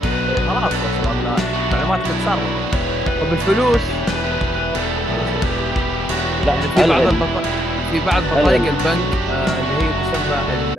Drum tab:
CC |x---x---x---x---|x---x---x---x---|x---x---x---x---|x---x---x---x---|
SD |--------o-------|--------o-------|-------oo-------|--------o-------|
BD |o-o---o---o-----|o-o---o---o-----|o-o---o---o-----|o-o---o---o-----|